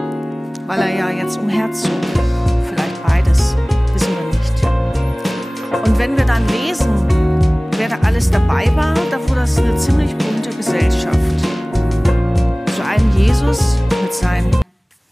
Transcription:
Already playing: D#3 A#3 C#4 F4 F#4
0.00 G#4
0.76 D#3 A#3 C#4 F4 F#4
1.23 F#4
1.53 F4
1.81 D#3 A#3 C#4 F4 F#4, snare
2.03 snare
2.15 A#1 A#2 A#3 C#4 F4 C5, kick, closed hi-hat, crash, shaker
2.46 kick, closed hi-hat, shaker
2.78 snare, closed hi-hat, shaker
2.95 closed hi-hat
3.08 C2, kick, snare, closed hi-hat, shaker
3.26 kick, shaker
3.38 G#4, kick, closed hi-hat, shaker
3.57 A#4
3.69 A#1 G#4, kick, closed hi-hat, shaker
3.87 closed hi-hat
4.00 A#4, snare, closed hi-hat, shaker
4.31 A1, closed hi-hat, shaker
4.49 shaker
4.63 A#1 A#2 A#3 C#4 F4 C5, kick, closed hi-hat, shaker
4.94 C2 A#4, closed hi-hat, shaker
5.25 snare, closed hi-hat, shaker
5.43 closed hi-hat
5.55 closed hi-hat, shaker
5.71 A#2 A#3 C#4 F4 C5, shaker
5.85 kick, closed hi-hat, shaker
6.17 A#1 G#4, kick, closed hi-hat, shaker
6.35 snare, closed hi-hat
6.47 F4, snare, closed hi-hat, shaker
6.79 C#2 A#2 A#3 C#4 F4 C5, closed hi-hat, shaker
6.97 shaker
7.08 D#2 D#3 A#3 C#4 D#4 F#4 F5, kick, closed hi-hat, shaker
7.41 kick, closed hi-hat, shaker
7.72 snare, closed hi-hat, shaker
7.90 closed hi-hat
8.03 F2, kick, snare, closed hi-hat, shaker
8.21 kick, shaker
8.33 G#4, kick, closed hi-hat, shaker
8.52 A#4
8.64 D#2 G#4, kick, closed hi-hat, shaker
8.82 closed hi-hat
8.95 A#4, snare, closed hi-hat, shaker
9.26 C#2, closed hi-hat, shaker
9.44 shaker
9.56 D#2 D#3 A#3 C#4 F4 F#4 A#4, kick, closed hi-hat, shaker
9.88 F2 G#4, kick, closed hi-hat, shaker
10.06 shaker
10.20 snare, closed hi-hat, shaker
10.37 closed hi-hat
10.50 closed hi-hat, shaker
10.66 D#3 A#3 C#4 F4 F#4, shaker
10.80 kick, closed hi-hat, shaker
11.12 D#2 F#4, kick, closed hi-hat, shaker
11.30 snare, closed hi-hat, shaker
11.42 F4, snare, closed hi-hat, shaker
11.71 A1 D#3 A#3 C#4 F4 F#4, shaker
11.75 closed hi-hat
11.91 closed hi-hat, shaker
12.05 A#1 A#2 A#3 C#4 F4 C5, kick, closed hi-hat, shaker
12.36 kick, closed hi-hat, shaker
12.67 snare, closed hi-hat, shaker
12.85 closed hi-hat
12.97 C2, kick, snare, closed hi-hat, shaker
13.16 kick, shaker
13.28 G#4, kick, closed hi-hat, shaker
13.47 A#4
13.58 A#1 G#4, kick, closed hi-hat, shaker
13.77 closed hi-hat
13.90 A#4, snare, closed hi-hat, shaker
14.21 A1, closed hi-hat, shaker
14.39 shaker
14.52 A#1 C5, kick, closed hi-hat, shaker

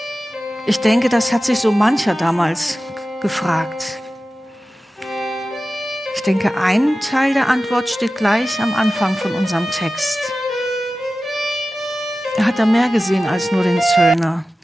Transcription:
Already playing: D5
0.33 C4 C5
1.51 G4
2.09 D#4
2.40 D4
2.69 C4
4.99 C4 G4
5.53 D5
6.06 C5
6.34 A#4
6.87 G#4
7.40 A#4
7.91 C5
8.18 D5
8.44 D#5
8.96 D5
9.21 B4
9.47 D#5
9.98 D5
10.23 C5
10.51 B4
10.99 C5
11.24 D5
11.74 D5
12.24 C5
12.50 G#4
13.00 G4
13.25 A#4
13.77 F5

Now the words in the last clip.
Ich denke, das hat sich so mancher damals gefragt. Ich denke, ein Teil der Antwort steht gleich am Anfang von unserem Text. Er hat da mehr gesehen als nur den Zöllner.